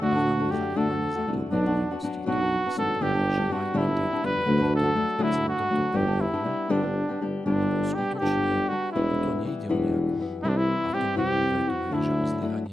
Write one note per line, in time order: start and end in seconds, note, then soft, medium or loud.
0.01 0.50 D2 medium
0.01 0.15 D3 medium
0.01 0.15 A3 medium
0.01 0.14 D4 medium
0.01 0.52 F#4 medium
0.01 0.14 F#4 medium
0.15 0.40 A3 soft
0.15 0.39 D4 soft
0.15 0.38 F#4 medium
0.40 0.52 A3 soft
0.40 0.51 D4 soft
0.40 0.52 F#4 soft
0.51 0.74 D3 medium
0.51 0.75 A3 medium
0.51 0.75 D4 medium
0.51 0.75 F#4 medium
0.51 0.79 G4 medium
0.75 1.09 D2 medium
0.75 0.89 D3 medium
0.75 0.89 A3 medium
0.75 0.89 D4 medium
0.75 0.88 F#4 medium
0.75 1.34 A4 medium
0.89 1.16 A3 soft
0.89 1.15 D4 soft
0.89 1.14 F#4 soft
1.15 1.27 A3 soft
1.15 1.27 D4 soft
1.15 1.27 F#4 soft
1.27 1.43 C2 medium
1.27 1.51 D3 soft
1.27 1.51 A3 soft
1.27 1.52 D4 soft
1.27 1.52 F#4 medium
1.51 1.83 B1 loud
1.51 1.65 B2 medium
1.51 1.65 F#3 medium
1.51 1.65 B3 medium
1.51 1.98 D4 medium
1.51 1.66 D4 medium
1.51 1.65 F#4 medium
1.67 1.91 B3 soft
1.67 1.91 D4 soft
1.67 1.90 F#4 medium
1.91 2.02 B3 soft
1.91 2.02 D4 soft
1.91 2.03 F#4 soft
2.03 2.25 F#3 medium
2.03 2.26 B3 soft
2.03 2.26 D4 medium
2.03 2.27 F#4 medium
2.26 2.59 B1 medium
2.26 2.40 B2 medium
2.26 2.40 F#3 medium
2.26 2.40 B3 medium
2.26 2.40 D4 medium
2.26 2.73 F#4 medium
2.26 2.40 F#4 medium
2.41 2.65 B3 soft
2.41 2.65 D4 soft
2.41 2.65 F#4 soft
2.66 2.76 B3 soft
2.66 2.77 D4 soft
2.66 2.77 F#4 soft
2.77 2.92 G#1 medium
2.77 3.00 F#3 soft
2.77 3.01 B3 soft
2.77 3.01 D4 soft
2.77 3.01 F#4 medium
2.77 3.04 A4 medium
3.00 3.48 G1 loud
3.00 3.14 G2 soft
3.00 3.14 D3 medium
3.00 3.14 G3 medium
3.00 3.13 B3 medium
3.00 3.13 D4 medium
3.00 3.54 G4 loud
3.00 3.12 G4 medium
3.13 3.38 G3 soft
3.13 3.38 B3 soft
3.13 3.37 D4 soft
3.13 3.36 G4 soft
3.38 3.49 G3 soft
3.38 3.50 B3 soft
3.38 3.50 D4 soft
3.38 3.50 G4 soft
3.50 3.73 G3 medium
3.50 3.74 B3 medium
3.50 3.74 D4 medium
3.50 3.79 F#4 medium
3.50 3.75 G4 medium
3.73 4.06 G1 loud
3.73 3.87 G2 medium
3.73 3.87 D3 medium
3.73 3.87 G3 medium
3.73 3.87 B3 medium
3.73 3.87 D4 medium
3.73 3.86 G4 medium
3.78 4.27 E4 loud
3.88 4.13 G3 soft
3.88 4.13 B3 soft
3.88 4.12 D4 soft
4.13 4.22 G3 soft
4.13 4.23 B3 soft
4.13 4.23 D4 medium
4.13 4.23 G4 soft
4.24 4.39 G1 medium
4.24 4.45 G3 medium
4.24 4.47 B3 soft
4.24 4.46 D4 soft
4.24 4.47 G4 medium
4.24 4.74 B4 medium
4.46 4.95 D2 loud
4.46 4.60 D3 medium
4.46 4.60 F#3 medium
4.46 4.60 A3 medium
4.46 4.60 D4 medium
4.46 4.59 F#4 medium
4.60 4.85 A3 soft
4.60 4.83 D4 medium
4.60 4.82 F#4 soft
4.76 5.24 A4 medium
4.83 4.94 A3 soft
4.83 4.96 D4 soft
4.83 4.95 F#4 medium
4.95 5.17 F#3 soft
4.95 5.18 A3 medium
4.95 5.18 D4 medium
4.95 5.19 F#4 medium
5.18 5.54 D2 medium
5.18 5.33 D3 medium
5.18 5.33 F#3 medium
5.18 5.32 A3 medium
5.18 5.32 D4 medium
5.18 5.48 E4 medium
5.18 5.31 F#4 medium
5.32 5.58 A3 soft
5.32 5.57 D4 soft
5.32 5.56 F#4 soft
5.49 5.98 F#4 medium
5.57 5.70 A3 soft
5.57 5.70 D4 soft
5.57 5.70 F#4 medium
5.70 5.87 D2 medium
5.70 5.94 F#3 soft
5.70 5.93 A3 medium
5.70 5.93 D4 soft
5.70 5.94 F#4 soft
5.93 6.27 G1 loud
5.93 6.08 G2 medium
5.93 6.07 D3 medium
5.93 6.07 G3 medium
5.93 6.06 B3 medium
5.93 6.06 D4 medium
5.93 6.05 G4 medium
5.93 6.22 G4 medium
6.06 6.34 G3 soft
6.06 6.33 B3 soft
6.06 6.32 D4 soft
6.06 6.32 G4 medium
6.21 6.72 E4 medium
6.33 6.43 G3 soft
6.33 6.44 B3 soft
6.33 6.44 D4 medium
6.33 6.45 G4 medium
6.44 6.69 G3 soft
6.44 6.69 B3 medium
6.44 6.69 D4 medium
6.44 6.69 G4 medium
6.69 7.04 G1 medium
6.69 6.83 G2 medium
6.69 6.84 D3 medium
6.69 6.83 G3 medium
6.69 6.83 B3 medium
6.69 6.82 D4 medium
6.69 7.28 D4 medium
6.69 6.82 G4 medium
6.83 7.10 G3 soft
6.83 7.09 B3 soft
6.83 7.08 D4 soft
6.83 7.08 G4 soft
7.09 7.20 G3 soft
7.09 7.21 B3 soft
7.09 7.21 D4 soft
7.09 7.21 G4 soft
7.21 7.38 G1 medium
7.21 7.45 G3 soft
7.21 7.45 B3 soft
7.21 7.46 D4 soft
7.21 7.45 G4 soft
7.46 7.95 G1 loud
7.46 7.97 G2 medium
7.46 7.97 D3 medium
7.46 7.97 G3 medium
7.46 7.97 B3 soft
7.46 7.96 D4 medium
7.46 7.97 D4 medium
7.46 7.98 G4 medium
7.94 8.21 G3 soft
7.94 8.20 B3 medium
7.94 8.21 D4 soft
7.94 8.13 G4 medium
7.94 8.21 G4 medium
8.15 8.70 G4 loud
8.15 8.20 A4 soft
8.20 8.69 G1 medium
8.20 8.72 G2 soft
8.20 8.72 D3 soft
8.20 8.72 G3 soft
8.20 8.71 B3 medium
8.20 8.70 D4 medium
8.20 8.71 G4 medium
8.69 8.95 B3 soft
8.69 8.95 D4 soft
8.69 8.91 F#4 medium
8.69 8.95 G4 soft
8.73 8.95 G3 soft
8.92 9.43 E1 loud
8.92 9.45 E2 medium
8.92 9.44 E3 medium
8.92 9.45 E4 medium
8.96 9.46 B2 medium
8.96 9.44 G3 medium
8.96 9.45 B3 medium
8.96 9.46 E4 medium
9.45 9.69 E3 medium
9.45 9.68 G3 soft
9.45 9.69 B3 soft
9.45 9.68 E4 medium
9.69 10.16 E1 medium
9.69 10.20 E2 medium
9.69 10.20 B2 medium
9.69 10.21 E3 medium
9.69 10.20 G3 medium
9.69 10.20 B3 medium
9.69 10.20 E4 medium
10.21 10.44 E3 soft
10.21 10.43 G3 soft
10.21 10.43 B3 soft
10.21 10.43 E4 soft
10.42 10.74 C2 medium
10.42 10.93 C3 medium
10.42 10.93 E3 medium
10.42 10.93 G3 medium
10.42 10.93 C4 medium
10.42 10.50 E4 medium
10.42 10.94 E4 medium
10.49 10.58 D4 medium
10.57 10.95 E4 medium
10.93 11.16 E3 medium
10.93 11.17 G3 medium
10.93 11.16 C4 medium
10.93 11.15 E4 medium
10.93 11.17 G4 medium
11.16 11.64 C2 medium
11.16 11.68 C3 soft
11.16 11.67 E3 soft
11.16 11.67 G3 medium
11.16 11.66 C4 medium
11.16 11.66 E4 medium
11.16 11.70 G4 loud
11.67 11.91 G3 soft
11.67 11.91 C4 soft
11.67 11.91 E4 soft
11.67 11.95 F#4 medium
11.90 12.39 D2 medium
11.90 12.46 D3 soft
11.90 12.40 F#3 soft
11.90 12.42 A3 medium
11.90 12.42 D4 medium
11.90 12.41 E4 medium
11.90 12.49 E4 medium
12.41 12.65 F#3 soft
12.41 12.65 A3 soft
12.41 12.64 D4 medium
12.41 12.65 E4 medium